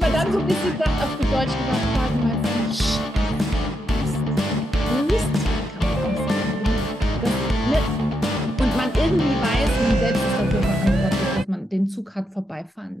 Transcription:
0.01 D2 D3 A3, kick, open hi-hat
0.14 D2 D3 A3
0.26 D2 D3 A3
0.39 D2 D3 A3
0.50 G2 G3 D4, snare, open hi-hat
0.61 D2 D3 A3, snare
0.76 muted fingered electric bass stroke, muted overdriven electric guitar stroke
0.86 D2 D3 A3 D4, kick
0.98 open hi-hat
1.12 muted fingered electric bass stroke, muted overdriven electric guitar stroke
1.23 G#2 G#3 D#4, kick
1.35 D2 D3 A3
1.47 C2 C3 G3 C4, high tom
1.72 A2 A3 E4 A4, snare
1.83 floor tom
1.94 D2 D3 A3, kick, open hi-hat
1.98 A3
2.09 D2 D3 A3
2.21 D2 D3 A3
2.33 D2 D3 A3
2.44 G2 G3 D4, snare, open hi-hat
2.58 D2 D3 A3
2.70 muted fingered electric bass stroke, muted overdriven electric guitar stroke
2.80 D2 D3 A3 D4, kick
2.91 open hi-hat
3.06 muted overdriven electric guitar stroke, muted fingered electric bass stroke
3.16 G#2 G#3 D#4, kick
3.29 D2 D3 A3
3.40 snare, open hi-hat
3.52 D2 D3 A3, kick
3.89 D2 D3 A3, kick, open hi-hat
4.01 D2 D3 A3
4.14 D2 D3 A3
4.26 D2 D3 A3
4.37 G2 G3 D4, snare, open hi-hat
4.50 D2 D3 A3
4.62 muted fingered electric bass stroke, muted overdriven electric guitar stroke
4.73 D2 D3 A3 D4, kick
4.86 open hi-hat
4.98 muted fingered electric bass stroke, muted overdriven electric guitar stroke
5.09 G#2 G#3 D#4, kick
5.21 D2 D3 A3
5.34 snare, open hi-hat
5.45 D2 D3 A3, kick
5.81 D2 D3 A3 D5, kick, open hi-hat
5.93 D2 D3 A3 C5
6.04 D2 D3 A3
6.09 D5
6.17 D2 D3 A3 C5
6.28 G2 G3 D4 A4, snare, open hi-hat
6.41 D2 D3 A3
6.53 muted overdriven electric guitar stroke, muted fingered electric bass stroke
6.65 D2 D3 A3 D4, kick
6.78 open hi-hat
6.91 muted overdriven electric guitar stroke, muted fingered electric bass stroke
7.01 G#2 G#3 D#4, kick
7.14 D2 D3 A3
7.25 C2 C3 G3 C4, snare, open hi-hat
7.50 A2 A3 E4 A4, kick
7.74 D2 D3 A3, kick, open hi-hat
7.87 D2 D3 A3
7.99 D2 D3 A3
8.11 D2 D3 A3
8.22 G2 G3 D4, snare, open hi-hat
8.35 D2 D3 A3
8.48 muted fingered electric bass stroke, muted overdriven electric guitar stroke
8.58 D2 D3 A3 D4, kick
8.71 open hi-hat
8.83 muted fingered electric bass stroke, muted overdriven electric guitar stroke
8.95 G#2 G#3 D#4, kick
9.07 D2 D3 A3
9.18 C2 C3 G3 C4, high tom
9.43 A2 A3 E4 A4, snare
9.55 kick
9.67 C2 C3 E3 G3 C4 C5, kick, crash
9.91 C3 E3 G3, kick
10.14 C2 C3 E3 G3 C4, snare, open hi-hat
10.27 snare
10.35 B4
10.39 C2 C3 E3 G3
10.51 kick
10.62 C2 C3 E3 G3 E5, kick, open hi-hat
10.87 C2 C3 E3 G3 D5, kick
11.11 C2 C3 E3 G3 C4, snare, open hi-hat
11.36 G1 C3 E3 G3 C5

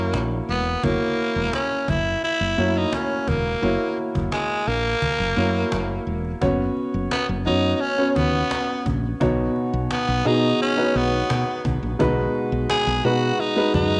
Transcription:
Already playing: F#2 A#3 E4 F#4 C#5
0.14 A#1, cajon slap
0.31 cajon slap
0.49 E1 B3, cajon slap
0.66 cajon slap
0.83 F#1 A#3 E4 F#4 C#5, cajon bass
1.01 cajon slap
1.19 cajon slap
1.36 E1, cajon slap
1.53 C#4, cajon slap
1.71 cajon slap
1.88 F#1 E4, cajon bass
2.06 cajon slap
2.23 E4, cajon slap
2.41 F#1, cajon slap
2.58 F#2 A#3 E4 F#4 C#5, cajon slap
2.75 D#4, cajon slap
2.93 C#4, cajon slap
3.10 cajon slap
3.28 E1 A#3, cajon bass
3.45 cajon slap
3.62 F#1 A#3 E4 F#4 C#5, cajon slap
3.80 cajon slap
3.98 cajon slap
4.15 F#1, cajon bass
4.32 G#3, cajon slap
4.50 cajon slap
4.67 A#1 A#3, cajon slap
4.85 cajon slap
5.02 cajon bass
5.20 F#1, cajon slap
5.36 F#2 A#3 E4 F#4 C#5, cajon slap
5.55 cajon slap
5.72 F#1, cajon slap
5.89 cajon slap
6.07 E1
6.25 cajon slap
6.41 F#1 B3 C#4 F#4 C#5, cajon bass
6.77 cajon slap
6.94 F#1
7.11 B3, cajon slap
7.29 F#1
7.46 F#2 B3 C#4 D#4 F#4 C#5, cajon slap
7.74 D#4
7.81 C#4, cajon slap
7.98 B3 C#4 F#4 C#5
8.10 C#4
8.16 D#2 B3, cajon bass
8.51 cajon slap
8.86 A#1, cajon bass
9.04 cajon slap
9.20 B1 B2 B3 D#4 F#4 C#5, cajon bass
9.56 cajon slap
9.73 B1
9.91 B3, cajon slap
10.08 B1
10.24 B2 B3 D#4 F#4 G#4, cajon slap
10.60 C#4, cajon slap
10.77 B3 D#4 F#4 B4
10.85 C#5
10.95 B1 B3, cajon slap
11.30 B2, cajon slap
11.65 B1, cajon bass
11.83 A#1, cajon slap
11.99 B1 B2 G#3 D#4 F#4 B4, cajon bass
12.35 cajon slap
12.52 B1
12.70 G#4, cajon slap
12.87 B1
13.04 B2 G#3 D#4 F#4 B4, cajon slap
13.39 D#4, cajon slap
13.56 G#3 D#4 F#4 B4
13.74 F#2 D#4, cajon bass

